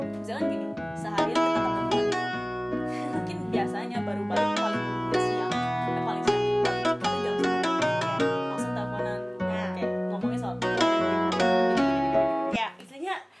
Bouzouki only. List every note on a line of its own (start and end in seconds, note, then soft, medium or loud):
1.18 1.23 D#4 medium
1.35 1.90 E4 medium
1.91 2.12 G#4 medium
2.12 3.29 F#4 medium
4.36 4.56 D#4 medium
4.56 5.13 E4 medium
5.14 5.49 F#4 medium
5.51 6.29 B3 medium
6.27 6.62 G#4 loud
6.65 6.84 F#4 medium
6.85 6.90 E4 medium
7.04 7.43 G#4 medium
7.44 7.62 F#4 medium
7.63 7.81 E4 medium
7.82 8.01 D#4 medium
8.01 8.19 E4 medium
8.20 9.78 D#4 medium
10.62 10.74 D#4 medium
10.77 11.28 E4 medium
10.77 10.80 F#4 medium
11.32 11.38 G#4 medium
11.40 11.78 F#4 medium
11.77 12.48 C#4 medium